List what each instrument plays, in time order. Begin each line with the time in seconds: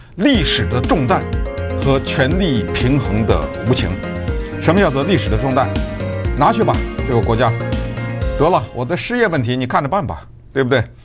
0.34 analog synth bass F1, clean electric guitar F3, grand piano G#3 C4 F4 C5, soft synth lead G#4, string machine G#4 C5 F5 C6, kick, closed hi-hat
0.47 clean electric guitar A#3, closed hi-hat
0.59 analog synth bass F2, clean electric guitar F3
0.71 analog synth bass F2, clean electric guitar G#3, grand piano G#3 C4 F4 C5, soft synth lead G#4, closed hi-hat
0.84 analog synth bass F1, clean electric guitar F3, kick, snare, closed hi-hat
0.96 clean electric guitar A#3, closed hi-hat
1.08 analog synth bass F2, clean electric guitar F3, grand piano G#3 C4 F4 F5, soft synth lead A#4, closed hi-hat
1.21 analog synth bass F2, clean electric guitar G#3, closed hi-hat
1.33 analog synth bass F1, clean electric guitar F3, kick, closed hi-hat
1.45 grand piano G#3 C4 F4 C5, clean electric guitar A#3, soft synth lead C#5, closed hi-hat
1.58 analog synth bass F2, clean electric guitar F3, closed hi-hat
1.70 analog synth bass F2, grand piano G#3 C4 F4 A#4, clean electric guitar G#3, soft synth lead C5, closed hi-hat
1.82 analog synth bass F1, clean electric guitar F3, kick, snare, closed hi-hat
1.94 clean electric guitar A#3, closed hi-hat
2.06 analog synth bass F2, clean electric guitar F3, grand piano G#3 C4 F4 D#5, soft synth lead C5, closed hi-hat
2.19 analog synth bass F2, clean electric guitar G#3, closed hi-hat
2.31 analog synth bass F1, clean electric guitar F3, grand piano G#3 C4 F4 C5, soft synth lead G#4, kick, closed hi-hat
2.44 clean electric guitar A#3, closed hi-hat
2.56 analog synth bass F2, clean electric guitar F3, closed hi-hat
2.68 analog synth bass F2, grand piano G#3 C4 F4 C5, clean electric guitar G#3, soft synth lead G#4, closed hi-hat
2.81 analog synth bass F1, clean electric guitar F3, kick, snare, closed hi-hat
2.93 clean electric guitar A#3, closed hi-hat
3.05 analog synth bass F2, clean electric guitar F3, grand piano G#3 C4 F4 F5, soft synth lead A#4, kick, closed hi-hat
3.17 analog synth bass F2, clean electric guitar G#3, closed hi-hat
3.29 analog synth bass F1, clean electric guitar F3, kick, closed hi-hat
3.42 grand piano G#3 C4 F4 C5, clean electric guitar A#3, soft synth lead C#5, snare, closed hi-hat
3.54 analog synth bass F2, clean electric guitar F3, closed hi-hat
3.66 analog synth bass F2, grand piano G#3 C4 F4 A#4, clean electric guitar G#3, soft synth lead C5, closed hi-hat
3.79 analog synth bass F1, clean electric guitar F3, kick, snare, closed hi-hat
3.91 clean electric guitar A#3, closed hi-hat
4.03 analog synth bass F2, clean electric guitar F3, grand piano G#3 C4 F4 D#5, soft synth lead C5, closed hi-hat
4.15 analog synth bass F2, clean electric guitar G#3, closed hi-hat
4.28 analog synth bass G1, clean electric guitar D#3, grand piano G3 A#3 D#4 A#4, string machine A#4 D#5 G5 D#6, soft synth lead A#4, kick, closed hi-hat
4.40 clean electric guitar G3, closed hi-hat
4.52 analog synth bass G2, clean electric guitar D#3
4.64 analog synth bass G2, clean electric guitar G3, grand piano G3 A#3 D#4 A#4, soft synth lead A#4, closed hi-hat
4.77 analog synth bass G1, clean electric guitar D#3, kick, snare, closed hi-hat
4.90 clean electric guitar G3, closed hi-hat
5.02 analog synth bass G2, clean electric guitar D#3, grand piano G3 A#3 D#4 C#5, soft synth lead C5, closed hi-hat
5.14 analog synth bass G2, clean electric guitar G3, closed hi-hat
5.26 analog synth bass G1, clean electric guitar D#3, kick, closed hi-hat
5.38 grand piano G3 A#3 D#4 A#4, clean electric guitar G3, soft synth lead D#5, closed hi-hat
5.51 analog synth bass G2, clean electric guitar D#3, closed hi-hat
5.63 analog synth bass G2, grand piano G3 A#3 D#4 G4, clean electric guitar G3, soft synth lead D#5, closed hi-hat
5.76 analog synth bass G1, clean electric guitar D#3, kick, snare, closed hi-hat
5.88 clean electric guitar G3, closed hi-hat
6.00 analog synth bass G2, clean electric guitar D#3, grand piano G3 A#3 D#4 C5, soft synth lead C#5, closed hi-hat
6.12 analog synth bass G2, clean electric guitar G3, closed hi-hat
6.25 analog synth bass A#1, grand piano F3 A#3 C#4 A#4, clean electric guitar A#3, soft synth lead F4, string machine C#5 F5 C#6, kick, closed hi-hat
6.37 clean electric guitar D#4, closed hi-hat
6.49 analog synth bass A#2, clean electric guitar A#3, closed hi-hat
6.62 analog synth bass A#2, grand piano F3 A#3 C#4 A#4, clean electric guitar C#4, soft synth lead F4, closed hi-hat
6.74 analog synth bass A#1, clean electric guitar A#3, kick, snare, closed hi-hat
6.86 clean electric guitar D#4, closed hi-hat
6.98 analog synth bass A#2, grand piano F3 A#3 C#4 C#5, clean electric guitar A#3, soft synth lead G4, kick, closed hi-hat
7.11 analog synth bass A#2, clean electric guitar C#4, closed hi-hat
7.23 analog synth bass A#1, clean electric guitar A#3, kick, closed hi-hat
7.35 grand piano F3 A#3 C#4 A#4, clean electric guitar D#4, soft synth lead A#4, snare, closed hi-hat
7.48 analog synth bass A#2, clean electric guitar A#3, closed hi-hat
7.60 analog synth bass A#2, grand piano F3 A#3 C#4 G#4, clean electric guitar C#4, soft synth lead C5, closed hi-hat
7.72 analog synth bass A#1, clean electric guitar A#3, kick, snare, closed hi-hat
7.85 clean electric guitar D#4, closed hi-hat
7.97 analog synth bass A#2, grand piano F3 A#3 C#4 C5, clean electric guitar A#3, soft synth lead C5, closed hi-hat
8.09 analog synth bass A#2, clean electric guitar C#4, closed hi-hat
8.21 analog synth bass F1, clean electric guitar F3, grand piano G#3 C4 F4 C5, string machine G#4 C5 F5 C6, soft synth lead C5, kick, crash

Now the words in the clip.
历史的重担和权力平衡的无情。什么叫做历史的重担？拿去吧，这个国家得了，我的失业问题你看着办吧，对不对？